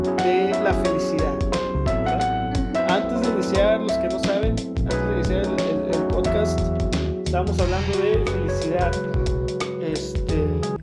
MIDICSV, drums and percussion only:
0, 0, Header, 1, 2, 480
1, 0, Start_track
1, 0, Key_signature, 4, "major"
1, 0, Tempo, 674157
1, 1565, Time_signature, 4, 2, 24, 8
1, 7663, End_track
2, 0, Start_track
2, 0, Title_t, "Drums"
2, 32, Note_on_c, 9, 42, 35
2, 103, Note_off_c, 9, 42, 0
2, 133, Note_on_c, 9, 26, 83
2, 134, Note_on_c, 9, 38, 114
2, 139, Note_on_c, 9, 42, 76
2, 204, Note_off_c, 9, 26, 0
2, 205, Note_off_c, 9, 38, 0
2, 210, Note_off_c, 9, 42, 0
2, 381, Note_on_c, 9, 42, 63
2, 452, Note_off_c, 9, 42, 0
2, 502, Note_on_c, 9, 36, 90
2, 517, Note_on_c, 9, 42, 34
2, 573, Note_off_c, 9, 36, 0
2, 588, Note_off_c, 9, 42, 0
2, 605, Note_on_c, 9, 42, 90
2, 676, Note_off_c, 9, 42, 0
2, 845, Note_on_c, 9, 42, 60
2, 846, Note_on_c, 9, 36, 94
2, 916, Note_off_c, 9, 42, 0
2, 917, Note_off_c, 9, 36, 0
2, 1001, Note_on_c, 9, 42, 36
2, 1002, Note_on_c, 9, 36, 93
2, 1073, Note_off_c, 9, 36, 0
2, 1073, Note_off_c, 9, 42, 0
2, 1091, Note_on_c, 9, 42, 96
2, 1096, Note_on_c, 9, 26, 84
2, 1097, Note_on_c, 9, 38, 100
2, 1162, Note_off_c, 9, 42, 0
2, 1167, Note_off_c, 9, 26, 0
2, 1168, Note_off_c, 9, 38, 0
2, 1326, Note_on_c, 9, 36, 110
2, 1336, Note_on_c, 9, 42, 78
2, 1398, Note_off_c, 9, 36, 0
2, 1407, Note_off_c, 9, 42, 0
2, 1483, Note_on_c, 9, 42, 31
2, 1555, Note_off_c, 9, 42, 0
2, 1575, Note_on_c, 9, 42, 76
2, 1646, Note_off_c, 9, 42, 0
2, 1814, Note_on_c, 9, 42, 65
2, 1817, Note_on_c, 9, 36, 94
2, 1885, Note_off_c, 9, 42, 0
2, 1888, Note_off_c, 9, 36, 0
2, 1955, Note_on_c, 9, 42, 34
2, 2026, Note_off_c, 9, 42, 0
2, 2056, Note_on_c, 9, 26, 90
2, 2057, Note_on_c, 9, 38, 97
2, 2062, Note_on_c, 9, 42, 75
2, 2128, Note_off_c, 9, 26, 0
2, 2128, Note_off_c, 9, 38, 0
2, 2133, Note_off_c, 9, 42, 0
2, 2304, Note_on_c, 9, 42, 75
2, 2375, Note_off_c, 9, 42, 0
2, 2441, Note_on_c, 9, 42, 34
2, 2513, Note_off_c, 9, 42, 0
2, 2526, Note_on_c, 9, 42, 82
2, 2533, Note_on_c, 9, 36, 88
2, 2597, Note_off_c, 9, 42, 0
2, 2604, Note_off_c, 9, 36, 0
2, 2767, Note_on_c, 9, 42, 57
2, 2838, Note_off_c, 9, 42, 0
2, 2922, Note_on_c, 9, 42, 37
2, 2994, Note_off_c, 9, 42, 0
2, 3014, Note_on_c, 9, 42, 87
2, 3020, Note_on_c, 9, 26, 88
2, 3020, Note_on_c, 9, 38, 114
2, 3086, Note_off_c, 9, 42, 0
2, 3091, Note_off_c, 9, 26, 0
2, 3092, Note_off_c, 9, 38, 0
2, 3155, Note_on_c, 9, 36, 85
2, 3227, Note_off_c, 9, 36, 0
2, 3257, Note_on_c, 9, 42, 76
2, 3328, Note_off_c, 9, 42, 0
2, 3394, Note_on_c, 9, 36, 77
2, 3402, Note_on_c, 9, 42, 29
2, 3465, Note_off_c, 9, 36, 0
2, 3473, Note_off_c, 9, 42, 0
2, 3494, Note_on_c, 9, 42, 83
2, 3565, Note_off_c, 9, 42, 0
2, 3735, Note_on_c, 9, 42, 60
2, 3737, Note_on_c, 9, 36, 88
2, 3806, Note_off_c, 9, 42, 0
2, 3808, Note_off_c, 9, 36, 0
2, 3874, Note_on_c, 9, 42, 34
2, 3945, Note_off_c, 9, 42, 0
2, 3976, Note_on_c, 9, 26, 85
2, 3977, Note_on_c, 9, 38, 115
2, 3982, Note_on_c, 9, 42, 72
2, 4047, Note_off_c, 9, 26, 0
2, 4048, Note_off_c, 9, 38, 0
2, 4053, Note_off_c, 9, 42, 0
2, 4223, Note_on_c, 9, 42, 71
2, 4294, Note_off_c, 9, 42, 0
2, 4343, Note_on_c, 9, 36, 98
2, 4362, Note_on_c, 9, 42, 32
2, 4414, Note_off_c, 9, 36, 0
2, 4434, Note_off_c, 9, 42, 0
2, 4446, Note_on_c, 9, 42, 79
2, 4452, Note_on_c, 9, 36, 84
2, 4517, Note_off_c, 9, 42, 0
2, 4524, Note_off_c, 9, 36, 0
2, 4685, Note_on_c, 9, 36, 91
2, 4686, Note_on_c, 9, 42, 65
2, 4756, Note_off_c, 9, 36, 0
2, 4757, Note_off_c, 9, 42, 0
2, 4840, Note_on_c, 9, 42, 33
2, 4841, Note_on_c, 9, 36, 89
2, 4911, Note_off_c, 9, 42, 0
2, 4912, Note_off_c, 9, 36, 0
2, 4931, Note_on_c, 9, 42, 84
2, 4937, Note_on_c, 9, 26, 85
2, 4937, Note_on_c, 9, 38, 101
2, 5002, Note_off_c, 9, 42, 0
2, 5008, Note_off_c, 9, 26, 0
2, 5008, Note_off_c, 9, 38, 0
2, 5172, Note_on_c, 9, 42, 73
2, 5243, Note_off_c, 9, 42, 0
2, 5319, Note_on_c, 9, 42, 28
2, 5390, Note_off_c, 9, 42, 0
2, 5401, Note_on_c, 9, 49, 86
2, 5404, Note_on_c, 9, 36, 103
2, 5408, Note_on_c, 9, 42, 84
2, 5473, Note_off_c, 9, 49, 0
2, 5475, Note_off_c, 9, 36, 0
2, 5479, Note_off_c, 9, 42, 0
2, 5648, Note_on_c, 9, 42, 58
2, 5720, Note_off_c, 9, 42, 0
2, 5795, Note_on_c, 9, 36, 75
2, 5867, Note_off_c, 9, 36, 0
2, 5886, Note_on_c, 9, 37, 101
2, 5891, Note_on_c, 9, 42, 66
2, 5957, Note_off_c, 9, 37, 0
2, 5962, Note_off_c, 9, 42, 0
2, 6134, Note_on_c, 9, 42, 66
2, 6206, Note_off_c, 9, 42, 0
2, 6259, Note_on_c, 9, 36, 89
2, 6272, Note_on_c, 9, 42, 34
2, 6330, Note_off_c, 9, 36, 0
2, 6343, Note_off_c, 9, 42, 0
2, 6358, Note_on_c, 9, 42, 76
2, 6429, Note_off_c, 9, 42, 0
2, 6508, Note_on_c, 9, 36, 86
2, 6579, Note_off_c, 9, 36, 0
2, 6595, Note_on_c, 9, 42, 65
2, 6600, Note_on_c, 9, 36, 77
2, 6666, Note_off_c, 9, 42, 0
2, 6671, Note_off_c, 9, 36, 0
2, 6752, Note_on_c, 9, 42, 36
2, 6823, Note_off_c, 9, 42, 0
2, 6838, Note_on_c, 9, 42, 84
2, 6844, Note_on_c, 9, 37, 103
2, 6909, Note_off_c, 9, 42, 0
2, 6915, Note_off_c, 9, 37, 0
2, 7088, Note_on_c, 9, 42, 75
2, 7159, Note_off_c, 9, 42, 0
2, 7229, Note_on_c, 9, 36, 71
2, 7234, Note_on_c, 9, 42, 33
2, 7301, Note_off_c, 9, 36, 0
2, 7306, Note_off_c, 9, 42, 0
2, 7323, Note_on_c, 9, 36, 89
2, 7326, Note_on_c, 9, 42, 83
2, 7395, Note_off_c, 9, 36, 0
2, 7398, Note_off_c, 9, 42, 0
2, 7570, Note_on_c, 9, 42, 61
2, 7642, Note_off_c, 9, 42, 0
2, 7663, End_track
0, 0, End_of_file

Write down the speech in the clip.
de la felicidad, ¿verdad? Antes de iniciar, los que no saben, antes de iniciar el, el- el podcast, estábamos hablando de felicidad. Este,